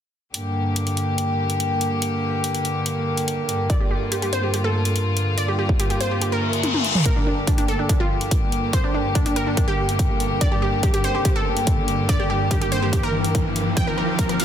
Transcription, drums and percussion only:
0.34 closed hi-hat
0.76 closed hi-hat
0.87 closed hi-hat
0.97 closed hi-hat
1.18 closed hi-hat
1.50 closed hi-hat
1.60 closed hi-hat
1.81 closed hi-hat
2.02 closed hi-hat
2.44 closed hi-hat
2.55 closed hi-hat
2.65 closed hi-hat
2.86 closed hi-hat
3.17 closed hi-hat
3.28 closed hi-hat
3.49 closed hi-hat
3.70 kick, closed hi-hat
4.12 closed hi-hat
4.22 closed hi-hat
4.33 closed hi-hat
4.54 closed hi-hat
4.85 closed hi-hat
4.96 closed hi-hat
5.17 closed hi-hat
5.38 closed hi-hat
5.69 kick
5.80 closed hi-hat
5.90 closed hi-hat
6.01 closed hi-hat
6.22 closed hi-hat
6.53 closed hi-hat
6.63 closed hi-hat, high tom
6.74 high tom
6.85 closed hi-hat
6.95 mid tom
7.05 kick, closed hi-hat
7.47 kick, closed hi-hat
7.58 closed hi-hat
7.68 closed hi-hat
7.89 kick, closed hi-hat
8.21 closed hi-hat
8.31 kick, closed hi-hat
8.52 closed hi-hat
8.73 kick, closed hi-hat
9.15 kick, closed hi-hat
9.26 closed hi-hat
9.36 closed hi-hat
9.57 kick, closed hi-hat
9.89 closed hi-hat
9.99 kick, closed hi-hat
10.20 closed hi-hat
10.41 kick, closed hi-hat
10.83 kick, closed hi-hat
10.94 closed hi-hat
11.04 closed hi-hat
11.25 kick, closed hi-hat
11.57 closed hi-hat
11.67 kick, closed hi-hat
11.88 closed hi-hat
12.09 kick, closed hi-hat
12.51 kick, closed hi-hat
12.62 closed hi-hat
12.72 closed hi-hat
12.93 kick, closed hi-hat
13.24 closed hi-hat
13.35 kick, closed hi-hat
13.56 closed hi-hat
13.77 kick, closed hi-hat
14.19 kick, closed hi-hat
14.29 closed hi-hat
14.40 open hi-hat

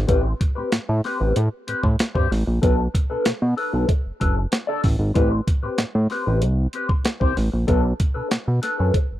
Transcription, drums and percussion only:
0.09 kick, closed hi-hat
0.41 kick, closed hi-hat
0.72 snare, closed hi-hat
1.04 snare, open hi-hat
1.36 closed hi-hat
1.68 closed hi-hat
1.83 kick
1.99 snare, closed hi-hat
2.15 kick
2.32 snare, open hi-hat
2.63 kick, closed hi-hat
2.95 kick, closed hi-hat
3.25 snare, closed hi-hat
3.58 open hi-hat
3.89 kick, closed hi-hat
4.21 kick, closed hi-hat
4.52 snare, closed hi-hat
4.84 kick, snare, open hi-hat
5.15 kick, closed hi-hat
5.47 kick, closed hi-hat
5.78 snare, closed hi-hat
6.10 snare, open hi-hat
6.42 closed hi-hat
6.73 closed hi-hat
6.89 kick
7.05 snare, closed hi-hat
7.21 kick
7.37 snare, open hi-hat
7.68 kick, closed hi-hat
8.00 kick, closed hi-hat
8.31 snare, closed hi-hat
8.63 snare, closed hi-hat
8.94 kick, closed hi-hat

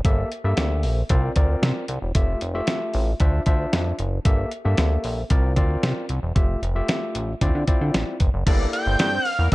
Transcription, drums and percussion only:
0.05 kick, closed hi-hat
0.32 closed hi-hat
0.57 snare, closed hi-hat
0.83 open hi-hat
1.09 kick, closed hi-hat
1.36 kick, closed hi-hat
1.63 snare, closed hi-hat
1.88 closed hi-hat
2.15 kick, closed hi-hat
2.41 closed hi-hat
2.67 snare, closed hi-hat
2.94 open hi-hat
3.20 kick, closed hi-hat
3.46 kick, closed hi-hat
3.73 snare, closed hi-hat
3.99 closed hi-hat
4.25 kick, closed hi-hat
4.51 closed hi-hat
4.77 snare, closed hi-hat
5.04 open hi-hat
5.30 kick, closed hi-hat
5.56 kick, closed hi-hat
5.83 snare, closed hi-hat
6.09 closed hi-hat
6.36 kick, closed hi-hat
6.63 closed hi-hat
6.88 snare, closed hi-hat
7.15 closed hi-hat
7.41 kick, closed hi-hat
7.67 kick, closed hi-hat
7.94 snare, closed hi-hat
8.20 kick, closed hi-hat
8.47 kick, closed hi-hat, crash
8.73 closed hi-hat
8.99 snare, closed hi-hat
9.25 open hi-hat

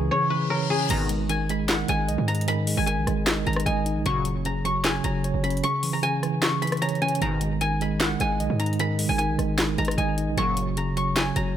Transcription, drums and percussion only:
0.90 closed hi-hat, crash
1.09 closed hi-hat
1.29 closed hi-hat
1.49 closed hi-hat
1.69 snare, clap, closed hi-hat
1.88 closed hi-hat
2.09 closed hi-hat
2.28 closed hi-hat
2.35 closed hi-hat
2.41 closed hi-hat
2.48 closed hi-hat
2.67 open hi-hat
2.87 closed hi-hat
3.07 cross-stick, closed hi-hat
3.26 snare, clap, closed hi-hat
3.47 closed hi-hat
3.53 cross-stick, closed hi-hat
3.60 closed hi-hat
3.66 closed hi-hat
3.86 closed hi-hat
4.06 closed hi-hat
4.25 closed hi-hat
4.45 closed hi-hat
4.65 closed hi-hat
4.84 snare, clap, closed hi-hat
5.04 closed hi-hat
5.24 closed hi-hat
5.44 closed hi-hat
5.50 closed hi-hat
5.57 closed hi-hat
5.64 closed hi-hat
5.83 open hi-hat
6.03 closed hi-hat
6.23 cross-stick, closed hi-hat
6.42 snare, clap, closed hi-hat
6.62 closed hi-hat
6.67 closed hi-hat
6.72 cross-stick, closed hi-hat
6.77 closed hi-hat
6.82 closed hi-hat
6.89 closed hi-hat
6.95 closed hi-hat
7.02 closed hi-hat
7.08 closed hi-hat
7.15 closed hi-hat
7.22 closed hi-hat
7.41 closed hi-hat
7.61 closed hi-hat
7.81 closed hi-hat
8.00 snare, clap, closed hi-hat
8.20 closed hi-hat
8.40 closed hi-hat
8.60 closed hi-hat
8.66 closed hi-hat
8.73 closed hi-hat
8.79 closed hi-hat
8.99 open hi-hat
9.19 closed hi-hat
9.39 cross-stick, closed hi-hat
9.58 snare, clap, closed hi-hat
9.78 closed hi-hat
9.85 cross-stick, closed hi-hat
9.91 closed hi-hat
9.98 closed hi-hat
10.18 closed hi-hat
10.38 closed hi-hat
10.57 closed hi-hat
10.77 closed hi-hat
10.97 closed hi-hat
11.16 snare, clap, closed hi-hat
11.36 closed hi-hat

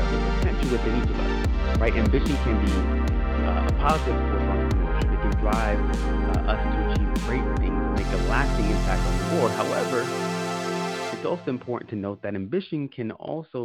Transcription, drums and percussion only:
0.42 kick
0.63 snare
1.04 kick
1.44 kick
1.75 kick
2.06 kick
2.26 snare
2.67 snare
3.08 kick
3.69 kick
3.90 snare
4.71 kick
5.02 kick
5.32 kick
5.53 snare
5.94 snare
6.34 kick
6.96 kick
7.16 snare
7.57 kick

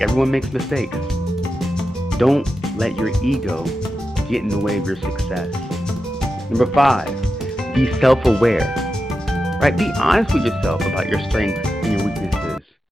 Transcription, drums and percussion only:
0.00 shekere
0.08 kick, closed hi-hat, muted conga, low conga, shekere
0.25 closed hi-hat
0.42 closed hi-hat, high conga, low conga, shekere
0.52 muted conga
0.59 snare, closed hi-hat
0.69 low conga
0.76 closed hi-hat, shekere
0.87 high conga, low conga
0.93 closed hi-hat, low conga
1.02 low conga, shekere
1.10 kick, closed hi-hat, low conga, shekere
1.21 low conga
1.27 closed hi-hat, high conga, shekere
1.38 muted conga, low conga
1.43 closed hi-hat, shekere
1.51 low conga, shekere
1.61 snare, closed hi-hat, high conga
1.77 closed hi-hat, muted conga, shekere
1.88 low conga
1.94 closed hi-hat, shekere
2.11 kick, closed hi-hat, muted conga, low conga, shekere
2.29 closed hi-hat
2.45 kick, closed hi-hat, high conga, low conga, shekere
2.57 muted conga
2.64 snare, closed hi-hat
2.75 low conga
2.80 closed hi-hat, shekere
2.90 high conga, low conga
2.98 closed hi-hat, muted conga, low conga
3.06 low conga, shekere
3.13 kick, closed hi-hat, low conga, shekere
3.26 low conga
3.31 closed hi-hat, high conga, low conga, shekere
3.43 muted conga
3.48 closed hi-hat, shekere
3.56 low conga, shekere
3.65 snare, closed hi-hat, high conga
3.82 snare, closed hi-hat, muted conga, shekere
3.93 low conga
3.99 closed hi-hat, shekere
4.07 shekere
4.16 kick, closed hi-hat, muted conga, low conga, shekere
4.34 closed hi-hat
4.50 closed hi-hat, high conga, low conga, shekere
4.61 muted conga
4.68 snare, closed hi-hat
4.78 low conga
4.84 closed hi-hat, shekere
4.95 high conga, low conga
5.03 closed hi-hat, muted conga, low conga
5.10 low conga, shekere
5.19 kick, closed hi-hat, low conga, shekere
5.28 low conga
5.36 closed hi-hat, high conga, low conga, shekere
5.45 muted conga, low conga
5.53 closed hi-hat, shekere
5.62 low conga, shekere
5.71 snare, closed hi-hat, high conga
5.86 closed hi-hat, muted conga, shekere
5.96 low conga
6.04 closed hi-hat, shekere
6.13 high conga, shekere
6.21 kick, snare, muted conga, low conga, shekere
6.30 low conga, shekere
6.38 snare, shekere
6.49 low conga
6.55 high conga, low conga, shekere
6.66 muted conga
6.73 high tom, low conga
6.81 low conga, shekere
6.89 high tom, shekere
6.98 high conga, low conga, shekere
7.07 muted conga, low conga, shekere
7.16 shekere
7.23 kick, mid tom, shekere
7.33 low conga, shekere
7.40 mid tom, high conga, low conga, shekere
7.49 muted conga, low conga, shekere
7.58 high conga, shekere
7.74 floor tom, high conga, shekere
7.84 shekere
7.91 floor tom, low conga, shekere
8.01 shekere
8.09 floor tom, low conga
8.25 kick, crash, muted conga, shekere
8.34 low conga, shekere
8.43 closed hi-hat, low conga
8.52 high conga
8.60 kick, closed hi-hat, low conga, shekere
8.76 snare, closed hi-hat, low conga
8.84 high conga
8.93 closed hi-hat, shekere
9.10 closed hi-hat, muted conga, low conga
9.18 high conga, shekere
9.27 kick, closed hi-hat, shekere
9.35 low conga
9.45 closed hi-hat
9.53 muted conga, high conga
9.61 closed hi-hat, low conga, shekere
9.78 snare, closed hi-hat
9.87 high conga, low conga, shekere
9.95 closed hi-hat, muted conga, low conga, shekere
10.12 kick, closed hi-hat, low conga
10.22 high conga, low conga
10.29 kick, closed hi-hat, muted conga, shekere
10.38 low conga, shekere
10.47 closed hi-hat, low conga
10.56 high conga
10.63 kick, closed hi-hat, low conga, shekere
10.71 muted conga
10.80 snare, closed hi-hat, low conga
10.88 high conga, low conga
10.97 closed hi-hat, shekere
11.14 snare, closed hi-hat, muted conga, low conga
11.23 high conga, shekere
11.30 kick, closed hi-hat, shekere
11.40 low conga
11.48 closed hi-hat
11.56 muted conga, high conga
11.64 closed hi-hat, low conga, shekere
11.83 snare, closed hi-hat
11.90 high conga, low conga, shekere
11.98 closed hi-hat, muted conga, low conga, shekere
12.15 closed hi-hat, low conga
12.24 high conga, low conga
12.31 kick, closed hi-hat, muted conga, shekere
12.41 low conga, shekere
12.49 closed hi-hat, low conga

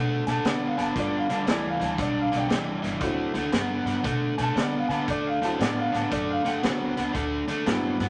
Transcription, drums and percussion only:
0.27 snare, closed hi-hat
0.45 snare, closed hi-hat
0.78 snare, closed hi-hat
0.96 kick, closed hi-hat
1.30 snare, closed hi-hat
1.47 snare, closed hi-hat
1.81 snare, closed hi-hat
1.98 kick, closed hi-hat
2.33 snare, closed hi-hat
2.50 snare, closed hi-hat
2.84 snare, closed hi-hat
3.00 kick, closed hi-hat
3.35 snare, closed hi-hat
3.52 snare, closed hi-hat
3.87 snare, closed hi-hat
4.04 kick, closed hi-hat
4.38 snare, closed hi-hat
4.57 snare, closed hi-hat
4.90 snare, closed hi-hat
5.08 kick, closed hi-hat
5.43 snare, closed hi-hat
5.60 snare, closed hi-hat
5.94 snare, closed hi-hat
6.11 kick, closed hi-hat
6.46 snare, closed hi-hat
6.63 snare, closed hi-hat
6.97 snare, closed hi-hat
7.15 kick, closed hi-hat
7.48 snare, closed hi-hat
7.66 snare, closed hi-hat
8.00 snare, closed hi-hat

